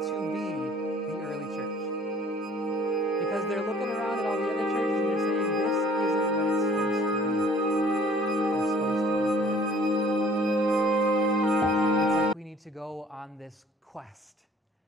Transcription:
0.00 12.33 G#3 medium
0.00 1.20 D#4 medium
0.00 12.33 D#4 medium
0.00 10.58 A#4 medium
0.00 12.33 C5 medium
0.00 12.33 G5 medium
0.00 12.33 D#6 medium
2.72 3.71 G#4 medium
3.70 5.17 G4 medium
5.15 5.66 G#4 medium
5.65 6.59 A#4 medium
6.60 7.24 G#4 medium
7.56 8.54 G4 medium
8.52 9.24 D#4 medium
10.47 11.45 C5 medium
11.43 12.33 A#4 medium
11.62 12.33 G5 soft

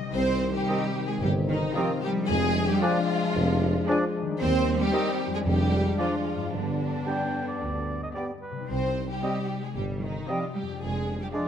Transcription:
0.00 2.21 C3 medium
0.00 2.24 G3 medium
0.00 0.11 B3 soft
0.00 0.13 D4 soft
0.00 0.13 D#5 medium
0.04 2.26 C4 soft
0.09 2.24 D#3 medium
0.09 2.28 D#4 medium
0.13 0.57 C2 medium
0.13 2.25 C4 medium
0.13 0.52 C4 medium
0.13 0.52 C5 loud
0.55 1.07 G3 medium
0.55 1.07 G4 medium
0.68 0.85 D#3 medium
0.68 0.85 C4 medium
0.68 1.08 D#4 medium
0.68 1.08 G4 medium
0.68 1.08 C5 medium
0.68 0.84 D#5 medium
0.68 0.78 G5 medium
1.08 1.14 G#3 medium
1.08 1.22 G#4 medium
1.21 1.64 G1 medium
1.21 1.30 G3 medium
1.21 1.30 G4 loud
1.48 1.57 D#3 medium
1.48 1.75 D#4 medium
1.75 1.92 D#3 medium
1.75 1.83 F3 medium
1.75 1.91 C4 medium
1.75 2.15 D#4 medium
1.75 2.02 F4 medium
1.75 2.15 G4 medium
1.75 2.15 C5 medium
1.75 1.92 D#5 medium
1.75 1.86 G5 medium
2.02 2.28 G3 medium
2.02 2.10 G4 loud
2.10 4.33 F3 medium
2.15 4.35 G#3 medium
2.20 4.38 D4 medium
2.24 4.40 G#4 medium
2.28 2.70 F1 medium
2.28 2.70 F2 medium
2.28 2.68 G#3 medium
2.28 4.36 G#3 medium
2.28 4.36 D4 medium
2.28 2.68 G#4 loud
2.69 2.82 G3 medium
2.69 2.82 G4 loud
2.81 4.14 F3 medium
2.81 2.98 F3 medium
2.81 2.98 D4 medium
2.81 3.22 D4 medium
2.81 4.13 F4 loud
2.81 3.22 G#4 medium
2.81 2.98 D5 medium
2.81 3.22 D5 medium
2.81 2.92 G#5 medium
3.35 3.77 F1 loud
3.35 3.77 F2 medium
3.88 4.05 F3 medium
3.88 4.27 D4 medium
3.88 4.05 D4 medium
3.88 4.27 G#4 medium
3.88 4.27 D5 medium
3.88 4.04 D5 medium
3.88 3.98 G#5 medium
4.22 5.38 D#3 medium
4.27 5.40 G3 medium
4.31 5.42 D#4 medium
4.36 5.45 C5 medium
4.41 4.82 D#2 medium
4.41 5.44 G3 medium
4.41 4.77 C4 loud
4.41 5.46 C4 medium
4.41 4.77 C5 loud
4.79 5.32 G3 medium
4.79 5.31 G4 loud
4.93 5.09 D#3 medium
4.93 5.32 C4 medium
4.93 5.10 C4 medium
4.93 5.32 G4 medium
4.93 5.09 D#5 medium
4.93 5.32 D#5 medium
4.93 5.03 G5 medium
5.27 6.46 F2 medium
5.32 6.48 G#3 medium
5.32 5.45 G#3 medium
5.32 5.39 G#4 medium
5.36 6.43 D4 medium
5.41 8.69 D5 medium
5.45 5.87 F1 medium
5.45 5.87 F2 medium
5.45 5.97 G3 medium
5.45 6.52 G#3 medium
5.45 6.50 D4 medium
5.45 5.98 G4 loud
5.98 6.52 F3 medium
5.98 6.15 F3 soft
5.98 6.39 D4 medium
5.98 6.16 D4 soft
5.98 6.52 F4 medium
5.98 6.38 G#4 medium
5.98 6.15 D5 medium
5.98 6.39 D5 medium
5.98 6.08 G#5 medium
6.35 8.62 G2 soft
6.39 8.55 G3 soft
6.44 8.67 D4 soft
6.49 6.95 G1 medium
6.49 6.95 G2 medium
6.49 8.15 D3 medium
6.49 8.42 G3 medium
6.49 8.41 B3 medium
6.49 8.69 B4 soft
6.53 8.15 D4 medium
7.07 7.24 G3 soft
7.07 7.47 B3 soft
7.07 7.24 B3 soft
7.07 7.47 G4 soft
7.07 7.47 D5 soft
7.07 7.16 G5 soft
7.07 7.45 G5 medium
7.48 8.01 D5 medium
7.60 8.03 D2 medium
8.03 8.09 D#5 soft
8.14 8.32 G3 soft
8.14 8.55 B3 medium
8.14 8.32 B3 soft
8.14 8.56 G4 soft
8.14 8.27 D5 medium
8.14 8.55 D5 soft
8.14 8.25 G5 soft
8.42 8.68 B4 soft
8.51 10.74 C3 soft
8.56 10.77 G3 soft
8.60 10.79 D#4 soft
8.65 9.11 C2 medium
8.65 10.81 C5 soft
8.69 9.12 C2 medium
8.69 9.06 C4 medium
8.69 9.07 C5 medium
9.09 9.62 G3 medium
9.09 9.62 G4 medium
9.23 9.39 G3 soft
9.23 9.39 C4 soft
9.23 9.63 C4 medium
9.23 9.40 D#4 soft
9.23 9.63 G4 medium
9.23 9.62 D#5 medium
9.23 9.39 D#5 soft
9.23 9.32 G5 soft
9.63 9.76 G#3 medium
9.63 9.76 G#4 medium
9.75 10.17 G1 medium
9.75 10.18 G1 medium
9.75 10.02 G3 medium
9.75 9.83 G4 medium
10.02 10.28 D#3 medium
10.02 10.28 D#4 medium
10.28 10.36 F3 medium
10.28 10.46 G3 soft
10.28 10.47 G3 soft
10.28 10.44 C4 soft
10.28 10.68 C4 medium
10.28 10.46 D#4 soft
10.28 10.55 F4 medium
10.28 10.68 G4 medium
10.28 10.44 D#5 soft
10.28 10.68 D#5 medium
10.28 10.38 G5 soft
10.54 10.63 G3 medium
10.54 10.80 G4 medium
10.62 11.47 F2 soft
10.67 11.47 G#3 soft
10.71 11.47 D4 soft
10.76 11.47 D5 soft
10.80 11.22 F1 medium
10.80 11.19 G#3 medium
10.80 11.20 G#4 medium
11.20 11.25 G3 medium
11.20 11.26 G4 medium
11.32 11.47 F3 medium
11.32 11.47 G#3 soft
11.32 11.47 D4 soft
11.32 11.47 D4 medium
11.32 11.47 F4 medium
11.32 11.47 G#4 soft
11.32 11.47 D5 soft
11.32 11.43 D5 soft
11.32 11.47 D5 soft

